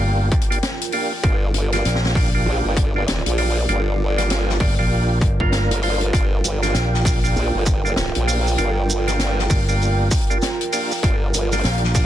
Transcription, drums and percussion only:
0.31 kick, closed hi-hat
0.41 closed hi-hat
0.52 closed hi-hat
0.63 snare, closed hi-hat
0.81 closed hi-hat
0.92 open hi-hat
1.23 kick, closed hi-hat
1.54 closed hi-hat
1.72 snare, closed hi-hat
1.85 snare, closed hi-hat
1.95 snare
2.04 snare
2.05 snare
2.15 kick, snare, open hi-hat
2.77 kick, closed hi-hat
3.08 snare, closed hi-hat
3.26 closed hi-hat
3.38 open hi-hat
3.69 closed hi-hat
4.18 snare, closed hi-hat
4.30 snare, closed hi-hat
4.49 snare
4.60 kick, open hi-hat
5.21 kick, closed hi-hat
5.40 kick
5.52 snare, closed hi-hat
5.71 closed hi-hat
5.82 open hi-hat
6.01 closed hi-hat
6.13 kick, closed hi-hat, maracas
6.44 closed hi-hat, maracas
6.63 snare, closed hi-hat, maracas
6.74 snare, closed hi-hat, maracas
6.94 snare
7.05 kick, snare, open hi-hat, maracas
7.25 maracas
7.36 maracas
7.66 kick, closed hi-hat, maracas
7.86 maracas
7.96 snare, closed hi-hat, maracas
8.15 closed hi-hat
8.28 open hi-hat, maracas
8.47 maracas
8.58 closed hi-hat, maracas
8.90 maracas
9.07 snare, closed hi-hat, maracas
9.19 snare, closed hi-hat, maracas
9.39 snare
9.50 kick, open hi-hat, maracas
9.69 maracas
9.82 maracas
10.11 kick, closed hi-hat, maracas
10.14 closed hi-hat
10.17 closed hi-hat
10.21 closed hi-hat
10.27 closed hi-hat, maracas
10.42 snare, closed hi-hat, maracas
10.61 closed hi-hat
10.72 open hi-hat, maracas
10.91 maracas
11.03 kick, closed hi-hat, maracas
11.34 closed hi-hat, maracas
11.51 snare, closed hi-hat, maracas
11.54 closed hi-hat
11.57 closed hi-hat
11.60 closed hi-hat
11.63 snare, closed hi-hat, maracas
11.68 closed hi-hat
11.73 closed hi-hat
11.78 closed hi-hat
11.84 snare
11.94 kick, snare, open hi-hat, maracas

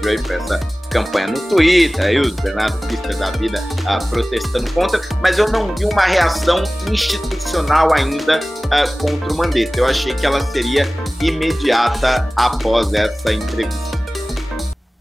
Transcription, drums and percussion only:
0.03 cross-stick, open hi-hat, tambourine
0.17 closed hi-hat, tambourine
0.25 snare
0.47 open hi-hat, tambourine
0.61 kick, tambourine
0.69 closed hi-hat, tambourine
0.83 closed hi-hat
0.91 kick, cross-stick, open hi-hat, tambourine
1.06 closed hi-hat, tambourine
1.14 snare, tambourine
1.28 closed hi-hat
1.36 open hi-hat, tambourine
1.50 closed hi-hat, tambourine
1.58 kick, closed hi-hat, tambourine
1.72 closed hi-hat
1.80 cross-stick, open hi-hat, tambourine
1.94 closed hi-hat, tambourine
2.02 snare, tambourine
2.24 kick, open hi-hat, tambourine
2.38 kick, tambourine
2.46 closed hi-hat, tambourine
2.60 closed hi-hat
2.68 kick, cross-stick, open hi-hat, tambourine
2.82 closed hi-hat, tambourine
2.90 snare
3.04 closed hi-hat
3.12 open hi-hat, tambourine
3.26 closed hi-hat, tambourine
3.34 kick, closed hi-hat, tambourine
3.48 closed hi-hat
3.56 cross-stick, open hi-hat, tambourine
3.70 closed hi-hat, tambourine
3.78 snare
4.00 open hi-hat, tambourine
4.14 kick, tambourine
4.23 closed hi-hat, tambourine
4.37 closed hi-hat
4.44 kick, cross-stick, open hi-hat, tambourine
4.59 closed hi-hat, tambourine
4.67 snare
4.81 closed hi-hat
4.89 open hi-hat, tambourine
5.03 closed hi-hat, tambourine
5.11 kick, closed hi-hat
5.25 closed hi-hat
5.33 cross-stick, open hi-hat, tambourine
5.47 closed hi-hat, tambourine
5.55 snare, tambourine, claves
5.77 kick, open hi-hat, tambourine
5.91 kick, tambourine, claves
5.99 closed hi-hat, tambourine
6.13 closed hi-hat
6.21 kick, cross-stick, open hi-hat, tambourine, claves
6.35 closed hi-hat, tambourine
6.43 snare, tambourine
6.57 closed hi-hat
6.65 open hi-hat, tambourine
6.79 closed hi-hat, tambourine
6.87 kick, closed hi-hat
7.01 closed hi-hat
7.09 cross-stick, open hi-hat, tambourine
7.24 closed hi-hat, tambourine
7.31 snare, tambourine, claves
7.53 open hi-hat, tambourine
7.67 kick, tambourine, claves
7.75 closed hi-hat, tambourine
7.90 closed hi-hat
7.97 kick, cross-stick, open hi-hat, tambourine
8.11 closed hi-hat, tambourine
8.19 snare, tambourine
8.34 closed hi-hat
8.41 open hi-hat, tambourine
8.56 closed hi-hat, tambourine
8.63 kick, closed hi-hat, tambourine
8.78 closed hi-hat
8.86 cross-stick, open hi-hat, tambourine
9.00 closed hi-hat, tambourine
9.08 snare, tambourine, claves
9.30 kick, open hi-hat, tambourine
9.44 kick, tambourine, claves
9.52 closed hi-hat, tambourine
9.66 closed hi-hat
9.74 kick, cross-stick, open hi-hat, tambourine, claves
9.88 closed hi-hat, tambourine
9.96 snare
10.10 closed hi-hat
10.18 open hi-hat, tambourine
10.32 closed hi-hat, tambourine
10.40 kick, closed hi-hat
10.54 closed hi-hat
10.62 cross-stick, open hi-hat, tambourine
10.76 closed hi-hat, tambourine
10.84 snare, tambourine, claves
11.06 kick, open hi-hat, tambourine
11.20 kick, tambourine, claves
11.28 cross-stick, closed hi-hat, tambourine
11.42 cross-stick, closed hi-hat
11.50 kick, cross-stick, open hi-hat, tambourine
11.65 cross-stick, closed hi-hat, tambourine
11.73 cross-stick, snare, tambourine
11.86 kick, cross-stick, closed hi-hat
11.94 cross-stick, open hi-hat, tambourine
12.09 cross-stick, closed hi-hat, tambourine
12.16 kick, closed hi-hat, tambourine
12.31 closed hi-hat
12.38 cross-stick, open hi-hat, tambourine
12.53 closed hi-hat, tambourine
12.61 snare, tambourine, claves
12.83 kick, open hi-hat, tambourine
12.97 kick, tambourine, claves
13.05 closed hi-hat, tambourine
13.19 closed hi-hat
13.27 kick, cross-stick, open hi-hat, tambourine, claves
13.41 closed hi-hat, tambourine
13.49 snare
13.63 closed hi-hat
13.71 open hi-hat, tambourine
13.85 closed hi-hat, tambourine
13.93 kick, closed hi-hat
14.07 closed hi-hat
14.15 cross-stick, open hi-hat, tambourine
14.29 closed hi-hat, tambourine
14.37 snare, tambourine, claves
14.59 open hi-hat, tambourine

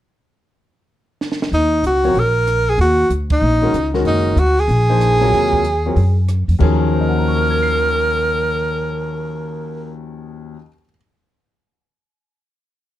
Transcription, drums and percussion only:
1.21 snare
1.32 snare
1.42 snare
1.53 open hi-hat
1.84 closed hi-hat
2.04 open hi-hat
2.15 open hi-hat
2.47 cross-stick, closed hi-hat
2.79 open hi-hat
3.10 closed hi-hat
3.30 kick, ride
3.74 cross-stick, closed hi-hat
3.94 snare
4.05 open hi-hat
4.37 closed hi-hat
4.57 open hi-hat
4.69 open hi-hat
5.01 cross-stick, closed hi-hat
5.21 open hi-hat
5.33 snare, open hi-hat
5.53 kick
5.65 closed hi-hat
5.96 open hi-hat
6.29 cross-stick, closed hi-hat
6.49 open hi-hat
6.60 kick, crash

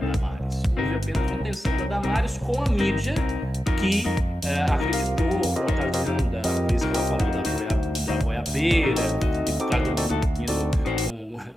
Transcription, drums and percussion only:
0.14 kick, closed hi-hat
0.52 closed hi-hat
0.64 kick, closed hi-hat
1.03 closed hi-hat
1.15 kick, closed hi-hat
1.28 closed hi-hat
1.53 closed hi-hat
1.65 kick, closed hi-hat
1.78 closed hi-hat
2.04 closed hi-hat
2.16 kick, closed hi-hat
2.54 closed hi-hat
2.66 kick, closed hi-hat
2.79 closed hi-hat
3.04 closed hi-hat
3.16 kick, closed hi-hat
3.29 closed hi-hat
3.54 closed hi-hat
3.67 kick, closed hi-hat
3.80 closed hi-hat
3.92 open hi-hat
4.17 kick, closed hi-hat
4.42 open hi-hat
4.56 closed hi-hat
4.68 kick, closed hi-hat
4.93 open hi-hat
5.06 closed hi-hat
5.18 kick, closed hi-hat
5.31 closed hi-hat
5.43 open hi-hat
5.56 closed hi-hat
5.68 kick, closed hi-hat
5.81 closed hi-hat
5.94 open hi-hat
6.07 closed hi-hat
6.19 kick, closed hi-hat
6.44 open hi-hat
6.57 closed hi-hat
6.69 kick, closed hi-hat
6.82 closed hi-hat
6.94 open hi-hat
7.07 closed hi-hat
7.20 kick, closed hi-hat
7.33 closed hi-hat
7.45 open hi-hat
7.58 closed hi-hat
7.70 kick, closed hi-hat
7.83 closed hi-hat
7.95 open hi-hat
8.21 kick, closed hi-hat
8.46 open hi-hat
8.59 closed hi-hat
8.71 kick, closed hi-hat
8.96 open hi-hat
9.09 closed hi-hat
9.21 kick, closed hi-hat
9.35 closed hi-hat
9.47 open hi-hat
9.60 closed hi-hat
9.72 kick, closed hi-hat
9.85 closed hi-hat
9.97 open hi-hat
10.10 closed hi-hat
10.22 kick, closed hi-hat
10.35 closed hi-hat
10.48 open hi-hat
10.61 closed hi-hat
10.73 kick, closed hi-hat
10.86 closed hi-hat
10.98 open hi-hat

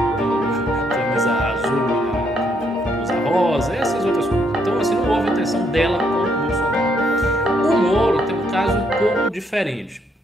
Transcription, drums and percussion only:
0.06 bombo rim
0.67 bombo rim, bombo low
0.91 bombo rim
1.04 bombo rim
1.15 bombo rim
1.39 bombo rim, bombo low
1.64 bombo rim
1.89 bombo rim
2.13 bombo low
2.36 bombo rim
2.49 bombo rim
2.85 bombo low
2.98 bombo rim
3.10 bombo rim
3.58 bombo rim, bombo low
3.82 bombo rim
3.94 bombo rim
4.07 bombo rim
4.31 bombo low
4.43 bombo rim
4.55 bombo rim
5.03 bombo rim, bombo low
5.28 bombo rim
5.40 bombo rim
5.52 bombo rim
5.76 bombo low
5.88 bombo rim
6.00 bombo rim
6.49 bombo rim, bombo low
6.86 bombo rim
6.98 bombo rim
7.22 bombo low
7.34 bombo rim
7.46 bombo rim
7.59 bombo rim
7.71 bombo rim
7.95 bombo low
8.19 bombo rim
8.68 bombo low
8.80 bombo rim
8.92 bombo rim

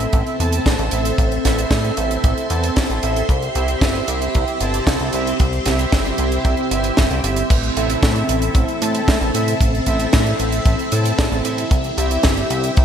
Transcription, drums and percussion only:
0.00 closed hi-hat
0.13 kick, closed hi-hat
0.27 closed hi-hat
0.40 closed hi-hat
0.52 closed hi-hat
0.66 kick, snare, closed hi-hat
0.79 closed hi-hat
0.91 closed hi-hat
1.05 closed hi-hat
1.18 kick, closed hi-hat
1.32 closed hi-hat
1.45 kick, snare, closed hi-hat
1.58 closed hi-hat
1.71 kick, snare, closed hi-hat
1.85 closed hi-hat
1.97 closed hi-hat
2.11 closed hi-hat
2.24 kick, closed hi-hat
2.38 closed hi-hat
2.50 closed hi-hat
2.64 closed hi-hat
2.76 kick, snare, closed hi-hat
2.90 closed hi-hat
3.03 closed hi-hat
3.16 closed hi-hat
3.29 kick, closed hi-hat
3.42 closed hi-hat
3.55 closed hi-hat
3.68 closed hi-hat
3.81 kick, snare, closed hi-hat
3.95 closed hi-hat
4.08 closed hi-hat
4.22 closed hi-hat
4.35 kick, closed hi-hat
4.48 closed hi-hat
4.60 closed hi-hat
4.74 closed hi-hat
4.87 kick, snare, closed hi-hat
4.99 closed hi-hat
5.13 closed hi-hat
5.27 closed hi-hat
5.40 kick, closed hi-hat
5.53 closed hi-hat
5.66 kick, snare, closed hi-hat
5.79 closed hi-hat
5.92 kick, snare, closed hi-hat
6.06 closed hi-hat
6.18 closed hi-hat
6.32 closed hi-hat
6.45 kick, closed hi-hat
6.57 closed hi-hat
6.71 closed hi-hat
6.84 closed hi-hat
6.97 kick, snare, closed hi-hat
7.10 closed hi-hat
7.24 closed hi-hat
7.36 closed hi-hat
7.50 kick, closed hi-hat, crash
7.63 closed hi-hat
7.77 closed hi-hat
7.90 closed hi-hat
8.03 kick, snare, closed hi-hat
8.16 closed hi-hat
8.29 closed hi-hat
8.42 closed hi-hat
8.55 kick, closed hi-hat
8.68 closed hi-hat
8.82 closed hi-hat
8.95 closed hi-hat
9.08 kick, snare, closed hi-hat
9.21 closed hi-hat
9.35 closed hi-hat
9.48 closed hi-hat
9.61 kick, closed hi-hat
9.75 closed hi-hat
9.86 kick, closed hi-hat
10.00 closed hi-hat
10.13 kick, snare, closed hi-hat
10.27 closed hi-hat
10.39 closed hi-hat
10.52 closed hi-hat
10.66 kick, closed hi-hat
10.79 closed hi-hat
10.92 closed hi-hat
11.05 closed hi-hat
11.19 kick, snare, closed hi-hat
11.32 closed hi-hat
11.45 closed hi-hat
11.58 closed hi-hat
11.71 kick, closed hi-hat
11.84 closed hi-hat
11.98 closed hi-hat
12.11 closed hi-hat
12.23 kick, snare, closed hi-hat
12.37 closed hi-hat
12.50 closed hi-hat
12.64 closed hi-hat
12.77 kick, closed hi-hat

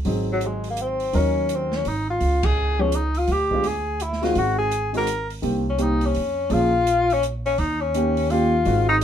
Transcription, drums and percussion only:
0.05 kick, open hi-hat
0.41 closed hi-hat
0.64 open hi-hat
0.77 closed hi-hat
1.00 open hi-hat
1.13 kick, open hi-hat
1.49 closed hi-hat
1.72 snare
1.85 open hi-hat
2.20 kick, open hi-hat
2.43 kick, ride
2.92 closed hi-hat
3.15 open hi-hat
3.27 kick, open hi-hat
3.51 kick
3.64 open hi-hat
4.00 closed hi-hat
4.13 snare
4.23 snare, open hi-hat
4.35 kick, open hi-hat
4.71 closed hi-hat
4.94 open hi-hat
5.07 closed hi-hat
5.30 open hi-hat
5.43 kick, open hi-hat
5.78 closed hi-hat
6.01 open hi-hat
6.14 open hi-hat
6.50 kick, open hi-hat
6.87 closed hi-hat
7.10 open hi-hat
7.23 closed hi-hat
7.46 open hi-hat
7.58 kick, open hi-hat
7.94 closed hi-hat
8.17 open hi-hat
8.30 open hi-hat
8.65 kick, open hi-hat

